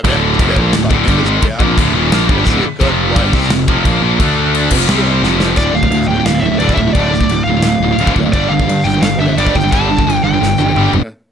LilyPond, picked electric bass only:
\new Staff \with { instrumentName = "Picked electric bass" } { \clef bass \time 4/4 \key d \minor \tempo 4 = 174 d,,4 f,,8 bes,,8 d,,8 d,,8 g,,8 gis,,8 | r8 bes,,8 d,,8 ees,,8 bes,,8 g,,8 d,,8 r8 | f,,4 g,,8 c,8 f,,8 f,,8 bes,,8 bes,,8 | d,4. f,,8 c,4 f,,4 |
d,,8 d,,8 d,8 d,,8 d,,8 d,,8 d,,8 d,,8 | d,,4 d,,8 d,,8 d,,8 d,,8 d,,8 d,,8 | g,,8 g,,8 g,8 g,,8 g,,8 g,,8 g,,8 g,,8 | g,,4 g,,8 g,,8 g,,8 g,,8 g,,8 g,,8 | }